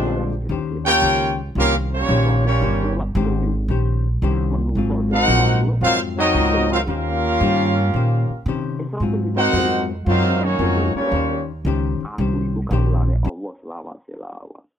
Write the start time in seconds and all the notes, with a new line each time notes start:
Already playing: A#1 A#2 D3 F3 G3 G#3 C4 D4 F4 G4 C5
0.49 D#2 D#3 C#4 G4 C5
0.85 A#3 C#4 F4 G4 A#4 C#5 G5
1.02 C#2 D#3 C#4 G4 C5
1.55 C2 D#3 A#3 C#4 F4 G4 C5
1.59 C#4 G4 A#4 F5
1.93 G3 A#3 C#4 F4 G4 C#5
2.09 A#1 D#3 C#4 G4 C5
2.46 G3 A#3 C#4 F4 G4 C#5
2.62 G1 D#3 C#4 G4 C5
3.15 G#1 D#3 C#4 G4 C5
3.68 A#1 D#3 C#4 G4 C5
4.22 C2 D#3 C#4 G4 C5
4.75 G#1 G#2 F#3 C4 F4
5.11 C4 D#4 F#4 A#4 C5 F#5
5.28 A#1 G#2 F#3 C4 F4
5.81 F2 G#2 F#3 C4 D#4 F4 A#4 C5 F5
6.18 F#3 C4 D#4 F#4 A#4 D#5
6.34 C#2 G#2 F#3 C4 F4
6.71 F#3 C4 D#4 F4 A#4 C5 F5
6.87 D#2 D#3 A#3 C#4 F4 G4 A#4 C5 F5
7.41 G2 D#3 C#4 G4 C5
7.94 A#2 D#3 C#4 G4 C5
8.29 muted upright bass stroke
8.46 C3 D#3 C#4 G4 C5
9.00 G#2 F#3 C4 F4
9.35 C4 D#4 F#4 A#4 C5 F#5
9.53 F2 G#2 F#3 C4 F4
10.06 F#2 G#2 F#3 C4 D#4 F4 A#4 C5 F5
10.41 D#3 F#3 A#3 C#4 D#4 F#4 C#5
10.59 F2 G#2 F#3 C4 F4
10.94 G3 A#3 C#4 F4 G4 C#5, muted upright bass stroke
11.12 D#2 D#3 C#4 G4
11.16 C5
11.65 C#2 D#3 C#4 G4 C5
12.00 muted upright bass stroke
12.18 C2 D#3 C#4 G4 C5
12.71 A#1 D#3 C#4 G4 C5
13.25 G1 D#3 C#4